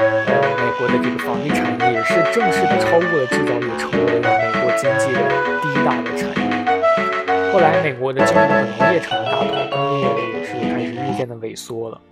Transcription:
Already playing: A2 C#5
0.26 C#3 C#4 E4 A4, high conga, high timbale, low timbale, short guiro
0.43 B4, high timbale, short guiro
0.58 E2, high timbale, long guiro
0.88 B3 E4 G#4, high conga, high timbale, short guiro
1.04 high timbale, short guiro
1.19 E2, high timbale, long guiro
1.34 high conga
1.49 G#2 B3 E4 G#4, high conga, high timbale, low timbale, short guiro
1.64 high timbale, short guiro
1.79 F#2 F#5, high timbale, long guiro
1.95 E5
2.09 C#4 F#4 A4, high conga, high timbale, short guiro
2.25 high timbale, short guiro
2.40 F#2 F#5, high timbale, long guiro
2.56 high conga
2.70 A2 C#4 F#4 A4, high conga, high timbale, low timbale, short guiro
2.86 D5, high timbale, short guiro
3.01 D2, high timbale, long guiro
3.31 D4 F#4 A4, high conga, high timbale, short guiro
3.47 high timbale, short guiro
3.62 D2, high timbale, long guiro
3.93 F#2 D4 F#4 A4, high conga, high timbale, low timbale, short guiro
4.07 high timbale, short guiro
4.23 A2 F#5, high timbale, long guiro
4.39 E5
4.53 C#4 E4 A4, high conga, high timbale, short guiro
4.69 high timbale, short guiro
4.84 A2 C#5, high timbale, long guiro
5.14 C#3 C#4 E4 F#4, high conga, high timbale, short guiro
5.23 C#5
5.30 B4, high timbale, short guiro
5.45 E2, high timbale, long guiro
5.74 B3 E4 G#4, high conga, high timbale, short guiro
5.91 high timbale, short guiro
6.06 E2, high timbale, long guiro
6.21 high conga
6.36 G#2 B3 E4 G#4, high conga, high timbale, short guiro
6.51 high timbale, short guiro
6.67 F#2 F#5, high timbale, long guiro
6.82 E5
6.96 C#4 F#4 A4, high conga, high timbale, short guiro
7.12 E5, high timbale, short guiro
7.28 F#2 F#5, high timbale, long guiro
7.57 A2 C#4 F#4 A4, high conga, high timbale, short guiro
7.73 C#5, high timbale, short guiro
8.19 A2 C#4 E4 A4 C#5 E5 A5, high conga, high timbale, long guiro
8.34 A2 C#4 E4 A4 C#5 E5 A5, high conga, high timbale, long guiro
8.49 A2 C#4 E4 A4 C#5 E5 A5, high conga, high timbale, long guiro
8.80 A2 C#4 E4 A4 C#5 E5 A5, high conga, high timbale, long guiro
9.11 A2 F#5, long guiro
9.26 C#3 E5
9.40 C#4 E4 A4, high conga, short guiro
9.53 E5 F#5, short guiro
9.71 C#3 C#5, long guiro
10.01 C#3 C#4 E4 A4, high conga, short guiro
10.17 B4, short guiro
10.32 E2, long guiro
10.47 G#2
10.62 B3 E4 G#4, high conga, short guiro
10.78 short guiro
10.93 G#2, long guiro
11.08 G#5, high conga

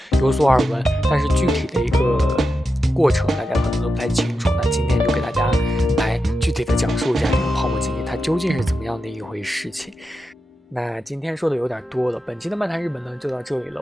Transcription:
0.12 C2 C3 C4 D#4 G4 D#5, kick, closed hi-hat
0.40 closed hi-hat
0.49 C2
0.59 C3, snare, closed hi-hat
0.85 G1 D#5, kick, closed hi-hat
1.03 D2 C5, kick, closed hi-hat
1.29 C2 C4 D#4 G4 D#5, kick, closed hi-hat
1.48 D#2 A4, snare, closed hi-hat
1.74 A#1 A#4, closed hi-hat
1.85 B1
1.91 C2 C3 C4 D#4 G4 C5 D#5, kick, closed hi-hat
2.19 kick, closed hi-hat
2.29 closed hi-hat
2.38 D2, snare, closed hi-hat
2.65 C2, closed hi-hat
2.83 C3, kick, closed hi-hat
3.10 G1 C5 D#5, kick, closed hi-hat
3.28 D#5 G5, snare, closed hi-hat
3.54 A#1 A#2 A#3 D4 F4 D5, kick, snare, closed hi-hat
3.64 A1, closed hi-hat
3.72 A#1, closed hi-hat
4.00 closed hi-hat
4.08 A#1, closed hi-hat
4.18 A#2, snare, closed hi-hat
4.45 F2 D5, kick, closed hi-hat
4.63 D2 A#4, kick, closed hi-hat
4.89 A#1 A#3 D4 F4 D5, kick, closed hi-hat
5.00 D5
5.08 D2, snare, closed hi-hat
5.22 snare
5.34 G#1 A#2 C5, closed hi-hat
5.45 A1 C5
5.52 A#1 A#3 D4 F4 A#4 D5, kick, closed hi-hat
5.79 kick, closed hi-hat
5.89 C2, closed hi-hat
5.98 A#1, snare, closed hi-hat
6.24 A#2, kick, closed hi-hat
6.42 kick, closed hi-hat
6.58 muted fingered electric bass stroke
6.68 A#1 A#3 D4 F4 D5, kick, closed hi-hat
6.88 snare
7.02 snare
7.15 D2, snare
7.24 B1, snare
7.29 C2 C4 D#4, kick, crash
7.33 G4 C5 D#5
8.50 mid tom
8.59 floor tom
8.67 kick

